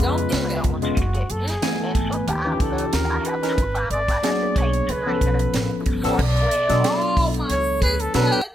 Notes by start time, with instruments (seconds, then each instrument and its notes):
Already playing: tine electric piano C#3 G#3 B3 F4
0.00 upright bass F2, flugelhorn B4, kick, closed hi-hat
0.18 closed hi-hat
0.32 upright bass C#2, snare, closed hi-hat
0.50 closed hi-hat
0.64 upright bass F1, kick, closed hi-hat
0.82 tine electric piano C#3 G#3 B3 F4, closed hi-hat
0.97 upright bass F#1, flugelhorn F#4, kick, closed hi-hat
1.15 closed hi-hat
1.30 upright bass F#1, flugelhorn A4, closed hi-hat
1.48 flugelhorn G#4, snare, closed hi-hat
1.62 tine electric piano E3 A3 B3 G#5, snare, closed hi-hat
1.74 flugelhorn G#4
1.81 flugelhorn A4
1.95 upright bass G#1, kick, closed hi-hat
2.12 flugelhorn B4, closed hi-hat
2.27 upright bass D#2, flugelhorn G4, closed hi-hat
2.44 tine electric piano E3 C#4 D#4 F4
2.52 tine electric piano G4
2.60 upright bass C#2, flugelhorn A4, kick, closed hi-hat
2.78 closed hi-hat
2.93 upright bass D#2, flugelhorn A#4, snare, closed hi-hat
3.25 flugelhorn B4, closed hi-hat
3.42 tine electric piano E3 C#4 D#4 A#4, snare, closed hi-hat
3.58 upright bass G#1, kick, closed hi-hat
3.75 closed hi-hat
3.90 upright bass G#1, flugelhorn D5, closed hi-hat
4.08 kick, snare, closed hi-hat
4.23 tine electric piano F#3 A#3 D4 G#4, snare, closed hi-hat
4.30 tine electric piano B3
4.56 upright bass B1, flugelhorn C#5, kick, closed hi-hat
4.73 closed hi-hat
4.88 upright bass C#2, flugelhorn B4, closed hi-hat
5.06 tine electric piano F3 B3 C#4 A4
5.21 upright bass B1, kick, closed hi-hat
5.39 closed hi-hat
5.54 upright bass A1, snare, closed hi-hat
5.86 upright bass G1, kick, closed hi-hat
6.04 upright bass A1, tine electric piano F3 B3 C#4 A4, snare, closed hi-hat
6.19 upright bass B1, flugelhorn D5, kick, crash
6.36 closed hi-hat
6.51 closed hi-hat
6.69 upright bass B2, tine electric piano F#3 B3 D4 A4, snare, closed hi-hat
6.84 snare, closed hi-hat
7.01 closed hi-hat
7.17 upright bass B1, kick, open hi-hat
7.34 closed hi-hat
7.49 upright bass C#2, flugelhorn C#5, closed hi-hat
7.82 upright bass D2, flugelhorn B4, kick, closed hi-hat
8.00 flugelhorn A4, closed hi-hat
8.14 upright bass B2, tine electric piano F#3 B3 D4 A4, flugelhorn B4, snare, closed hi-hat
8.32 closed hi-hat